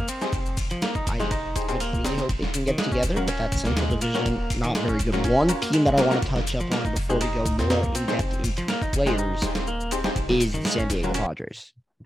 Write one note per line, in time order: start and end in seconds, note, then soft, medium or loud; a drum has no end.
0.08 0.56 C4 medium
0.08 ride medium
0.08 shaker medium
0.21 0.31 D#4 medium
0.21 0.31 G4 medium
0.21 0.31 G#4 medium
0.21 0.31 C5 medium
0.21 snare soft
0.21 shaker soft
0.33 0.75 F1 medium
0.33 kick loud
0.33 ride medium
0.33 shaker soft
0.46 shaker soft
0.57 kick medium
0.57 open hi-hat medium
0.57 shaker medium
0.70 0.81 F3 medium
0.70 ride soft
0.70 shaker soft
0.82 0.94 A#3 medium
0.82 snare loud
0.82 ride medium
0.82 shaker soft
0.95 1.06 D#4 medium
0.95 kick medium
0.95 shaker soft
1.07 1.55 F1 medium
1.07 ride medium
1.07 shaker medium
1.20 1.30 G#3 medium
1.20 1.29 D#4 medium
1.20 1.30 G4 medium
1.20 1.29 G#4 medium
1.20 1.30 C5 medium
1.20 snare soft
1.20 shaker soft
1.31 1.68 D#4 medium
1.31 kick loud
1.31 ride medium
1.31 shaker soft
1.56 2.22 D#1 loud
1.56 1.63 D#4 medium
1.56 1.63 G4 medium
1.56 1.63 G#4 medium
1.56 1.63 C5 medium
1.56 ride medium
1.56 shaker medium
1.69 1.79 C4 medium
1.69 1.75 D#4 medium
1.69 1.75 G4 medium
1.69 1.75 G#4 medium
1.69 1.75 C5 medium
1.69 ride soft
1.69 shaker soft
1.80 2.04 A#3 medium
1.80 ride medium
1.80 shaker soft
1.93 kick medium
1.93 shaker soft
2.05 2.30 C4 medium
2.05 snare loud
2.05 ride medium
2.05 shaker medium
2.18 snare soft
2.18 shaker soft
2.29 2.71 D#1 medium
2.29 kick loud
2.29 ride medium
2.29 shaker soft
2.42 snare medium
2.54 ride medium
2.54 shaker medium
2.67 2.78 D#3 medium
2.67 shaker soft
2.78 2.91 G#3 medium
2.78 snare loud
2.78 ride medium
2.78 shaker soft
2.92 3.03 C#4 medium
2.92 kick medium
2.92 shaker soft
3.03 3.67 D#1 medium
3.03 ride medium
3.03 shaker medium
3.16 3.27 F#3 medium
3.16 3.26 C#4 medium
3.16 3.26 F4 medium
3.16 3.26 F#4 medium
3.16 3.26 A#4 medium
3.16 shaker soft
3.28 3.65 C#4 medium
3.28 ride medium
3.28 shaker soft
3.52 kick medium
3.52 ride medium
3.52 shaker medium
3.65 3.95 D#2 medium
3.65 3.76 A#3 medium
3.65 snare medium
3.65 shaker soft
3.77 4.01 G#3 medium
3.77 snare loud
3.77 ride medium
3.77 shaker soft
3.90 kick medium
3.90 shaker soft
4.01 4.50 A#3 medium
4.01 ride medium
4.01 shaker medium
4.15 4.25 C#4 medium
4.15 4.25 F4 medium
4.15 4.25 F#4 medium
4.15 4.25 A#4 medium
4.15 snare soft
4.15 shaker soft
4.26 4.68 D#1 loud
4.26 kick loud
4.26 ride medium
4.26 shaker soft
4.50 kick medium
4.50 open hi-hat medium
4.50 shaker medium
4.64 4.75 D#3 medium
4.64 ride soft
4.64 shaker soft
4.75 4.87 G#3 medium
4.75 snare loud
4.75 ride medium
4.75 shaker soft
4.88 5.00 C#4 medium
4.88 kick medium
4.88 shaker soft
4.99 5.54 D#1 medium
4.99 ride medium
4.99 shaker medium
5.12 5.24 F#3 medium
5.12 5.23 C#4 medium
5.12 5.23 F4 medium
5.12 5.23 F#4 medium
5.12 5.23 A#4 medium
5.12 snare soft
5.12 shaker soft
5.24 5.61 C#4 loud
5.24 kick loud
5.24 ride medium
5.24 shaker soft
5.49 5.60 C#4 medium
5.49 5.60 F4 medium
5.49 5.60 F#4 medium
5.49 5.60 A#4 medium
5.49 ride medium
5.49 shaker medium
5.62 5.72 A#3 medium
5.62 ride soft
5.62 shaker soft
5.73 5.97 G#3 medium
5.73 ride medium
5.73 shaker soft
5.86 kick medium
5.86 shaker soft
5.98 6.23 A#3 medium
5.98 6.05 C#4 medium
5.98 6.05 F4 medium
5.98 6.05 F#4 medium
5.98 6.05 A#4 medium
5.98 snare loud
5.98 ride medium
5.98 shaker medium
6.11 6.17 C#4 loud
6.11 6.17 F4 medium
6.11 6.17 F#4 medium
6.11 6.17 A#4 loud
6.11 snare soft
6.11 shaker soft
6.22 6.65 F1 medium
6.22 kick loud
6.22 ride medium
6.22 shaker soft
6.36 snare medium
6.47 ride medium
6.47 shaker medium
6.60 6.71 F3 medium
6.60 shaker soft
6.72 6.84 A#3 medium
6.72 snare loud
6.72 ride medium
6.72 shaker soft
6.85 6.96 D#4 medium
6.85 kick medium
6.85 shaker soft
6.96 7.60 F1 medium
6.96 ride medium
6.96 shaker medium
7.10 7.20 G#3 medium
7.10 7.19 D#4 medium
7.10 7.19 G4 medium
7.10 7.19 G#4 medium
7.10 7.19 C5 medium
7.10 shaker soft
7.21 7.58 D#4 loud
7.21 ride medium
7.21 shaker soft
7.46 kick medium
7.46 ride medium
7.46 shaker medium
7.59 7.88 F2 medium
7.59 7.69 C4 medium
7.59 snare medium
7.59 shaker soft
7.70 7.94 A#3 medium
7.70 snare loud
7.70 ride medium
7.70 shaker soft
7.83 kick medium
7.83 shaker soft
7.95 8.43 C4 medium
7.95 ride medium
7.95 shaker medium
8.08 8.18 D#4 medium
8.08 8.18 G4 medium
8.08 8.18 G#4 medium
8.08 8.18 C5 medium
8.08 snare soft
8.08 shaker soft
8.19 8.61 F1 loud
8.19 kick loud
8.19 ride medium
8.19 shaker soft
8.33 shaker soft
8.44 kick medium
8.44 open hi-hat medium
8.44 shaker medium
8.57 8.68 F3 medium
8.57 ride soft
8.57 shaker soft
8.68 8.81 A#3 medium
8.68 snare loud
8.68 ride medium
8.68 shaker soft
8.82 8.93 D#4 medium
8.82 kick medium
8.82 shaker soft
8.93 9.42 F1 medium
8.93 ride medium
8.93 shaker medium
9.06 9.17 G#3 medium
9.06 9.16 D#4 medium
9.06 9.16 G4 medium
9.06 9.16 G#4 medium
9.06 9.16 C5 medium
9.06 snare soft
9.06 shaker soft
9.18 9.55 D#4 loud
9.18 shaker soft
9.42 10.09 D#1 loud
9.42 9.54 D#4 medium
9.42 9.54 G4 medium
9.42 9.54 G#4 medium
9.42 9.54 C5 medium
9.42 snare loud
9.42 ride medium
9.42 shaker medium
9.55 9.66 C4 medium
9.55 snare loud
9.55 ride medium
9.55 shaker soft
9.67 9.91 A#3 medium
9.67 shaker soft
9.80 shaker soft
9.91 10.17 C4 medium
9.91 9.99 D#4 medium
9.91 9.99 G4 medium
9.91 9.99 G#4 medium
9.91 9.99 C5 medium
9.91 ride medium
9.91 shaker medium
10.04 10.11 D#4 loud
10.04 10.11 G4 medium
10.04 10.11 G#4 medium
10.04 10.11 C5 loud
10.04 snare loud
10.04 ride medium
10.04 shaker soft
10.15 10.58 D#1 medium
10.15 kick loud
10.15 ride medium
10.15 high conga medium
10.15 shaker soft
10.29 snare medium
10.40 ride medium
10.40 high bongo medium
10.40 shaker medium
10.54 10.64 D#3 medium
10.54 high conga medium
10.54 low conga medium
10.54 shaker soft
10.65 10.78 G#3 medium
10.65 snare loud
10.65 ride medium
10.65 shaker soft
10.78 10.90 C#4 medium
10.78 kick medium
10.78 shaker soft
10.90 11.27 D#1 medium
10.90 ride medium
10.90 high bongo medium
10.90 shaker medium
11.03 11.14 F#3 medium
11.03 11.13 C#4 medium
11.03 11.13 F4 medium
11.03 11.13 F#4 medium
11.03 11.13 A#4 medium
11.03 high conga medium
11.03 shaker soft
11.14 11.27 C#4 loud
11.14 ride medium
11.14 shaker soft